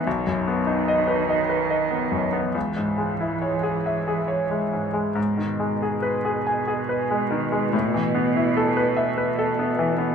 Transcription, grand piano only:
X:1
M:3/4
L:1/16
Q:1/4=71
K:C#m
V:1 name="Grand piano"
B,,, F,, B, D d B d B d B, F,, B, | C,, G,, G, E c G e G c G, G,, G, | G,, D, G, G B G g G B G, D, G, | A,, E, B, E A B e B A B, E, B, |]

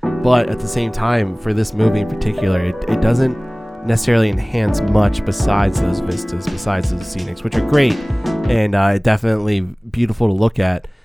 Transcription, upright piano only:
X:1
M:4/4
L:1/16
Q:"Swing 16ths" 1/4=84
K:Edor
V:1 name="Upright piano"
z12 z d c B- | B z12 z3 | z16 |]
V:2 name="Upright piano"
[E,G,B,DF]8 z2 [E,G,B,DG]4 z2 | [E,A,CDF]8 z2 [E,A,CD^DE]4 [E,A,C=DF]2 | [E,^E,A,B,C=E]8 z2 [^E,A,B,C=E]4 [=E,F,A,CE]2 |]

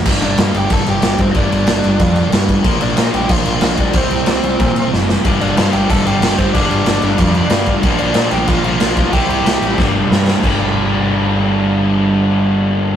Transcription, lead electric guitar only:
X:1
M:4/4
L:1/8
Q:1/4=185
K:Gm
V:1 name="Lead electric guitar"
z [Dd] [Ff] [Gg] [Aa] [Gg]2 [Cc] | [Dd]6 z2 | z [Dd] [Ff] [Gg] [Ff]2 [Ff] [Dd] | [Cc]6 z2 |
z [Dd] [Ff] [Gg] [Aa] [Gg]2 [Cc] | [Dd]6 z2 | z [Dd]2 [Gg] [Ff] [Ff]3 | [Gg]6 z2 |
z8 | z8 |]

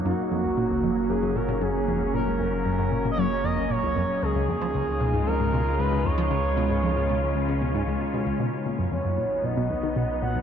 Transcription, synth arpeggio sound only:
X:1
M:4/4
L:1/16
Q:1/4=115
K:F#
V:1 name="Synth arpeggio sound" clef=bass
F,, z E,, C,, A,, C,, E,, z F,, F,, A,, A,, F,, z E,, C,, | A,, C,, E,, z F,, F,, A,, A,, F,, z E,, C,, A,, C,, E,, z | C,, C,, E,, E, C,, z B,, G,, E,, G,, B,, z C,, C,, E,, E, | C,, z B,, G,, E,, G,, B,, z C,, C,, B,, G,, C,, z B,, C,, |
B,, z A,, F,, E,, F,, A,, z B,, B,, D,, D, B,, z A,, F,, |]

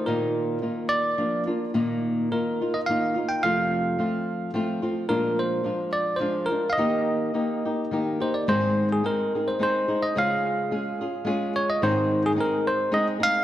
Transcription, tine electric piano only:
X:1
M:3/4
L:1/16
Q:1/4=107
K:Eb
V:1 name="Tine electric piano"
B4 z2 d4 z2 | z4 B3 e f3 g | f8 z4 | B2 c4 d2 c2 B3/2 f/2 |
e8 z2 c d | [K:Ab] c3 A B3 c c3 e | f8- f2 d e | c3 A B2 c2 e2 f2 |]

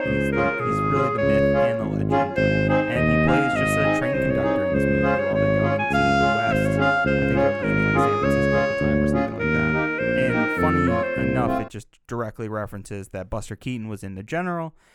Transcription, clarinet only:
X:1
M:2/4
L:1/16
Q:"Swing" 1/4=103
K:Db
V:1 name="Clarinet"
c2 B2 A4 | d4 z4 | c2 c2 e2 f2 | e3 d c d3 |
c3 d d3 a | f4 c d f2 | c2 d2 B2 A2 | d6 z2 |
[K:Ebmix] B4 c2 B2 | =A2 d c3 z2 |]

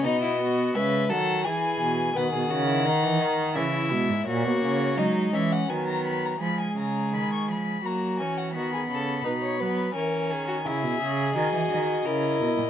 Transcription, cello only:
X:1
M:3/4
L:1/16
Q:1/4=85
K:C#m
V:1 name="Cello" clef=bass
B,,4 C,2 D,2 E,2 B,,2 | B,, B,, C,2 D, E, D,2 C,2 B,, G,, | ^A,, B,, C,2 F,2 E,2 D,4 | ^E,2 C,2 D,2 E,2 F,2 =E,2 |
D,2 C,2 B,,2 F,2 E,2 D,2 | C, B,, C,2 D, E, D,2 C,2 B,, ^A,, |]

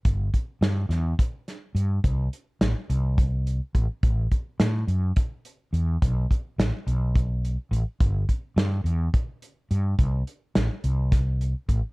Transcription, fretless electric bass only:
X:1
M:7/8
L:1/16
Q:1/4=106
K:Em
V:1 name="Fretless electric bass" clef=bass
G,,,2 z2 G,,2 E,,2 z4 G,,2 | C,,2 z2 A,,, z C,,6 A,,, z | A,,,2 z2 A,,2 F,,2 z4 E,,2 | B,,,2 z2 A,,, z B,,,6 A,,, z |
G,,,2 z2 G,,2 E,,2 z4 G,,2 | C,,2 z2 A,,, z C,,6 A,,, z |]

